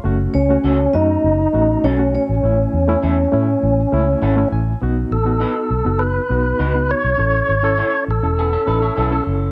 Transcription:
<<
  \new Staff \with { instrumentName = "Vibraphone" } { \time 4/4 \key b \mixolydian \tempo 4 = 101 r8 cis''4 dis''4. cis''8 cis''8~ | cis''2.~ cis''8 r8 | r1 | r1 | }
  \new Staff \with { instrumentName = "Clean electric guitar" } { \time 4/4 \key b \mixolydian r1 | r1 | r1 | r2 <b gis'>16 <cis' a'>16 <dis' b'>16 <e' cis''>16 <b gis'>16 <cis' a'>8. | }
  \new Staff \with { instrumentName = "Tonewheel organ" } { \time 4/4 \key b \mixolydian r8 cis'4 dis'4. cis'8 cis'8~ | cis'2.~ cis'8 r8 | r8 a'4. b'4. cis''8~ | cis''4. a'2 r8 | }
  \new Staff \with { instrumentName = "Clean electric guitar" } { \time 4/4 \key b \mixolydian r4 <cis' fis' a'>8 r4. <cis' fis' a'>8 r8 | r4 <cis' e' a'>8 r4. <cis' e' a'>8 r8 | r4 <dis' fis' b'>8 r4. <dis' fis' b'>8 r8 | r4 <cis' e' a'>8 r4. <cis' e' a'>8 r8 | }
  \new Staff \with { instrumentName = "Reed electric piano" } { \time 4/4 \key b \mixolydian << { r1 | r2. fis''8 gis''8 | r1 | r1 | } \\ { <a cis' fis'>8 r16 <a cis' fis'>8 r16 <a cis' fis'>8. r16 <a cis' fis'>8 r16 <a cis' fis'>8 r16 | <a cis' e'>8 r16 <a cis' e'>8 r16 <a cis' e'>8. r16 <a cis' e'>8 r16 <a cis' e'>8 r16 | <b dis' fis'>8 r16 <b dis' fis'>8. r16 <b dis' fis'>8 r16 <b dis' fis'>8 r16 <b dis' fis'>8 r16 | <cis' e' a'>8 r16 <cis' e' a'>8. r16 <cis' e' a'>8 r16 <cis' e' a'>8 r16 <cis' e' a'>8 r16 | } >> }
  \new Staff \with { instrumentName = "Fingered electric bass" } { \clef bass \time 4/4 \key b \mixolydian fis,,8 cis,8 cis,8 fis,8 fis,,8 a,,8 b,,8. a,,16 | a,,8 e,8 e,8 a,8 a,,8 cis,8 gis,,8 a,,8 | b,,8 a,,8. r16 b,,16 fis,,8. b,,8 cis,8. b,,16 | a,,8 gis,,8. r16 a,,16 e,,8. a,,8 b,,8 fis,,8 | }
>>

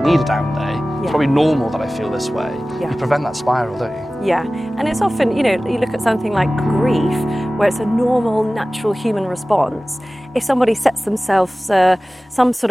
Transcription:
\new Staff \with { instrumentName = "Grand piano" } { \time 9/8 \key d \major \tempo 4. = 29 << { <d'' d'''>1 r8 | <d, a, fis a cis' fis'>1~ <d, a, fis a cis' fis'>8 | } \\ { d,16 a,16 fis16 a16 b16 e'16 fis'16 a'16 fis'16 a'16 fis'16 e'16 b16 a16 a,16 fis16 a,16 fis16 | r1 r8 | } >> }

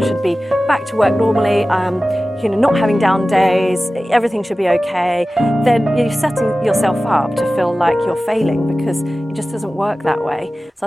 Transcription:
<<
  \new Staff \with { instrumentName = "Grand piano" } { \time 4/4 \key aes \major \tempo 4 = 90 c''8. des''8. ees''8 f''4 ees''4 | des''4 bes'2 d''4 | f''8. ees''8. c''8 d''4 c''8. bes'16~ | bes'2. bes'4 | }
  \new Staff \with { instrumentName = "Grand piano" } { \clef bass \time 4/4 \key aes \major r4. <aes, g c'>4. r4 | <des f bes>4. r2 r8 | <bes, d aes>4. r8 <bes, aes d'>8 r4. | r8 <ees g des'>8 r2. | }
>>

